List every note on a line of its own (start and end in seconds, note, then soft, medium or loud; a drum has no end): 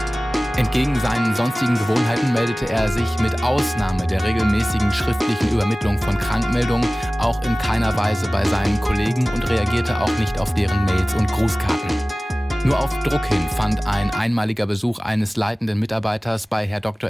0.00 0.51 G#1 loud
0.00 1.14 B2 medium
0.00 1.12 A#3 medium
0.00 0.20 F4 medium
0.00 0.34 G#4 medium
0.00 1.13 G#4 medium
0.00 0.20 F5 medium
0.00 0.35 G#5 medium
0.00 closed hi-hat medium
0.07 closed hi-hat medium
0.13 0.95 F#4 medium
0.13 0.95 F#5 medium
0.13 closed hi-hat medium
0.34 1.96 G#4 medium
0.34 1.85 G#5 medium
0.34 snare loud
0.34 closed hi-hat medium
0.44 closed hi-hat medium
0.54 1.13 G#1 loud
0.54 closed hi-hat medium
0.64 closed hi-hat medium
0.74 closed hi-hat medium
0.85 closed hi-hat medium
0.95 1.21 F#4 medium
0.95 1.21 F#5 medium
0.95 closed hi-hat soft
1.00 closed hi-hat medium
1.05 closed hi-hat medium
1.10 closed hi-hat medium
1.15 2.76 D#3 medium
1.15 2.76 B3 medium
1.15 1.41 F4 loud
1.15 2.76 F#4 medium
1.15 1.41 F5 medium
1.15 closed hi-hat medium
1.25 closed hi-hat medium
1.35 1.61 F#4 medium
1.35 1.61 F#5 medium
1.35 closed hi-hat medium
1.45 closed hi-hat medium
1.55 1.82 F4 loud
1.55 1.82 F5 medium
1.55 closed hi-hat medium
1.66 closed hi-hat medium
1.75 2.83 F#4 medium
1.75 2.83 F#5 medium
1.75 open hi-hat medium
1.96 2.36 G#4 medium
1.96 2.37 G#5 medium
1.96 snare loud
1.96 closed hi-hat medium
2.06 closed hi-hat medium
2.16 snare medium
2.16 closed hi-hat medium
2.27 closed hi-hat medium
2.36 3.58 G#4 medium
2.36 3.59 G#5 medium
2.36 closed hi-hat medium
2.47 closed hi-hat medium
2.57 closed hi-hat medium
2.67 closed hi-hat medium
2.77 2.97 D#1 loud
2.77 3.03 F4 loud
2.77 3.03 F5 medium
2.77 closed hi-hat medium
2.87 closed hi-hat medium
2.97 3.75 D#2 loud
2.97 3.24 F#4 medium
2.97 3.24 F#5 medium
2.97 closed hi-hat medium
3.08 closed hi-hat medium
3.18 3.44 F4 medium
3.18 3.44 F5 medium
3.18 closed hi-hat medium
3.28 closed hi-hat medium
3.38 4.19 F#4 medium
3.38 4.19 F#5 medium
3.38 closed hi-hat medium
3.58 5.20 G#4 medium
3.58 5.09 G#5 medium
3.58 snare loud
3.58 closed hi-hat medium
3.69 closed hi-hat medium
3.78 3.98 D#1 loud
3.78 closed hi-hat medium
3.89 closed hi-hat medium
3.99 4.38 D#2 loud
3.99 closed hi-hat medium
4.09 closed hi-hat medium
4.19 4.45 F#4 medium
4.19 4.45 F#5 medium
4.19 closed hi-hat medium
4.39 4.69 C#2 loud
4.39 4.65 F4 loud
4.39 4.65 F5 medium
4.39 closed hi-hat medium
4.49 closed hi-hat medium
4.59 4.86 F#4 medium
4.59 4.86 F#5 medium
4.59 closed hi-hat medium
4.70 4.99 C#2 loud
4.70 closed hi-hat medium
4.80 5.06 F4 medium
4.80 5.06 F5 medium
4.80 closed hi-hat medium
4.90 closed hi-hat medium
5.00 5.20 C#2 loud
5.00 6.08 F#4 medium
5.00 6.08 F#5 medium
5.00 closed hi-hat medium
5.20 5.61 G#4 medium
5.20 5.61 G#5 medium
5.20 snare loud
5.20 closed hi-hat medium
5.31 closed hi-hat medium
5.41 5.60 C#2 loud
5.41 snare medium
5.41 closed hi-hat medium
5.51 closed hi-hat medium
5.61 6.82 G#4 medium
5.61 6.83 G#5 medium
5.61 closed hi-hat medium
5.71 closed hi-hat medium
5.81 6.01 C#2 loud
5.81 closed hi-hat medium
6.01 6.21 G#1 loud
6.01 6.28 F4 loud
6.01 6.28 F5 medium
6.01 closed hi-hat medium
6.12 closed hi-hat medium
6.22 7.00 G#1 loud
6.22 6.48 F#4 medium
6.22 6.48 F#5 medium
6.22 closed hi-hat medium
6.32 closed hi-hat medium
6.42 6.68 F4 medium
6.42 6.68 F5 medium
6.42 closed hi-hat medium
6.53 closed hi-hat medium
6.62 7.43 F#4 medium
6.62 7.44 F#5 medium
6.62 closed hi-hat medium
6.83 8.45 G#4 medium
6.83 8.34 G#5 medium
6.83 snare loud
6.83 closed hi-hat medium
6.93 closed hi-hat medium
7.03 7.22 G#1 loud
7.03 closed hi-hat medium
7.13 closed hi-hat medium
7.23 7.62 G#1 loud
7.23 closed hi-hat medium
7.33 closed hi-hat medium
7.44 7.70 F#4 medium
7.44 7.70 F#5 medium
7.44 closed hi-hat medium
7.64 7.93 B1 loud
7.64 7.90 F4 medium
7.64 7.90 F5 medium
7.64 closed hi-hat medium
7.74 closed hi-hat medium
7.84 8.10 F#4 medium
7.84 8.10 F#5 medium
7.84 closed hi-hat soft
7.91 8.23 F#2 loud
7.91 closed hi-hat medium
7.98 closed hi-hat medium
8.04 8.30 F4 medium
8.04 8.30 F5 medium
8.04 closed hi-hat medium
8.15 closed hi-hat medium
8.24 8.56 D#2 loud
8.24 9.32 F#4 medium
8.24 9.32 F#5 medium
8.24 closed hi-hat medium
8.45 8.85 G#4 medium
8.45 8.86 G#5 medium
8.45 snare loud
8.45 closed hi-hat medium
8.55 8.65 A#1 loud
8.55 closed hi-hat medium
8.65 9.04 B1 loud
8.65 snare medium
8.65 closed hi-hat medium
8.75 closed hi-hat medium
8.85 10.07 G#4 medium
8.85 10.07 G#5 medium
8.85 closed hi-hat medium
8.95 closed hi-hat medium
9.06 9.25 B2 loud
9.06 closed hi-hat soft
9.11 closed hi-hat medium
9.16 closed hi-hat medium
9.21 closed hi-hat medium
9.26 9.45 D#1 loud
9.26 9.52 F4 loud
9.26 9.52 F5 medium
9.26 closed hi-hat medium
9.36 closed hi-hat medium
9.46 10.24 D#2 loud
9.46 9.73 F#4 medium
9.46 9.73 F#5 medium
9.46 closed hi-hat medium
9.57 closed hi-hat medium
9.66 9.93 F4 medium
9.66 9.93 F5 medium
9.66 closed hi-hat medium
9.77 closed hi-hat medium
9.86 10.67 F#4 medium
9.86 10.68 F#5 medium
9.86 closed hi-hat medium
10.07 11.69 G#4 medium
10.07 11.58 G#5 medium
10.07 snare loud
10.07 closed hi-hat medium
10.17 closed hi-hat medium
10.27 10.47 D#1 loud
10.27 closed hi-hat medium
10.37 closed hi-hat medium
10.47 10.86 D#2 loud
10.47 closed hi-hat medium
10.57 closed hi-hat medium
10.68 10.94 F#4 medium
10.68 10.94 F#5 medium
10.68 closed hi-hat medium
10.88 11.17 C#2 loud
10.88 11.14 F4 loud
10.88 11.14 F5 medium
10.88 closed hi-hat medium
10.98 closed hi-hat medium
11.08 11.34 F#4 medium
11.08 11.34 F#5 medium
11.08 closed hi-hat medium
11.18 11.48 C#2 loud
11.18 closed hi-hat medium
11.28 11.55 F4 medium
11.28 11.55 F5 medium
11.28 closed hi-hat medium
11.39 closed hi-hat medium
11.48 11.68 C#2 loud
11.48 12.56 F#4 medium
11.48 12.56 F#5 medium
11.48 closed hi-hat medium
11.69 12.09 G#4 medium
11.69 12.10 G#5 medium
11.69 snare loud
11.69 closed hi-hat medium
11.79 closed hi-hat medium
11.89 12.09 C#2 loud
11.89 snare loud
11.89 closed hi-hat medium
12.00 closed hi-hat medium
12.09 13.31 G#4 medium
12.09 13.32 G#5 medium
12.09 closed hi-hat medium
12.20 closed hi-hat medium
12.30 12.49 C#2 loud
12.30 closed hi-hat medium
12.50 12.70 G#1 loud
12.50 12.77 F4 loud
12.50 12.77 F5 medium
12.50 closed hi-hat medium
12.60 closed hi-hat medium
12.71 13.48 G#1 loud
12.71 12.97 F#4 medium
12.71 12.97 F#5 medium
12.71 closed hi-hat medium
12.81 closed hi-hat medium
12.90 13.17 F4 medium
12.90 13.17 F5 medium
12.90 closed hi-hat medium
13.01 closed hi-hat medium
13.10 13.92 F#4 medium
13.10 13.93 F#5 medium
13.10 closed hi-hat medium
13.31 14.20 G#4 medium
13.31 14.20 G#5 medium
13.31 snare loud
13.31 closed hi-hat medium
13.42 closed hi-hat medium
13.51 13.71 G#1 loud
13.51 closed hi-hat medium
13.62 closed hi-hat medium
13.72 14.11 G#1 loud
13.72 closed hi-hat medium
13.82 closed hi-hat medium
13.92 14.18 F#4 medium
13.92 14.18 F#5 medium
13.92 closed hi-hat medium
14.12 14.20 F4 medium
14.12 14.20 F5 medium
14.12 closed hi-hat medium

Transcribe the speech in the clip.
Entgegen seinen sonstigen Gewohnheiten meldete er sich mit Ausnahme der regelmäßigen schriftlichen Übermittlung von Krankmeldungen auch in keiner Weise bei seinen Kollegen und reagierte auch nicht auf deren Mails und Grußkarten. Nur auf Druck hin fand ein einmaliger Besuch eines leitenden Mitarbeiters bei Herr Dr.